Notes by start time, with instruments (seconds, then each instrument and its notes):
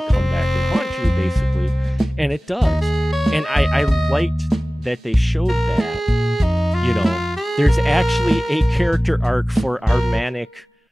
0.00 tenor saxophone D#4
0.10 fingered electric bass F1, tenor saxophone C4, kick, closed hi-hat
0.42 closed hi-hat
0.60 snare
0.73 snare, closed hi-hat
0.90 muted fingered electric bass stroke, closed hi-hat
1.04 fingered electric bass F2, kick, closed hi-hat
1.21 closed hi-hat
1.36 fingered electric bass C2, kick, closed hi-hat
1.53 closed hi-hat
1.67 snare, closed hi-hat
1.84 snare, closed hi-hat
1.99 snare, closed hi-hat
2.30 open hi-hat
2.47 closed hi-hat
2.62 fingered electric bass D#2, tenor saxophone D#4, kick, closed hi-hat
2.78 tenor saxophone G#4, closed hi-hat
2.93 closed hi-hat
3.13 tenor saxophone C#5
3.25 snare, closed hi-hat
3.42 tenor saxophone D#5, closed hi-hat
3.56 fingered electric bass D#2, kick, closed hi-hat
3.88 fingered electric bass D#2, tenor saxophone D#5, kick, closed hi-hat
4.05 closed hi-hat
4.19 closed hi-hat
4.50 snare, closed hi-hat
4.82 open hi-hat
5.14 fingered electric bass A#1, kick, closed hi-hat
5.45 tenor saxophone A#4, closed hi-hat
5.77 tenor saxophone G#4, snare, closed hi-hat
5.94 muted fingered electric bass stroke, closed hi-hat
6.08 fingered electric bass A#2, kick, closed hi-hat
6.25 closed hi-hat
6.40 fingered electric bass F2, tenor saxophone D#4, kick, closed hi-hat
6.57 closed hi-hat
6.71 tenor saxophone F4, closed hi-hat
6.89 closed hi-hat
7.03 tenor saxophone F4, snare, closed hi-hat
7.34 tenor saxophone G#4, open hi-hat
7.51 closed hi-hat
7.66 fingered electric bass A#1, tenor saxophone A#4, kick, closed hi-hat
7.83 closed hi-hat
7.98 closed hi-hat
8.29 snare, closed hi-hat
8.46 closed hi-hat
8.61 fingered electric bass A#1, kick, closed hi-hat
8.92 fingered electric bass A#1, closed hi-hat
9.09 closed hi-hat
9.24 closed hi-hat
9.55 snare, closed hi-hat
9.87 fingered electric bass A#1, tenor saxophone A#4, kick, crash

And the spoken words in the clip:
come back and haunt you, basically, and it does. And I I liked that they showed that. You know, there's actually a character arc for our manic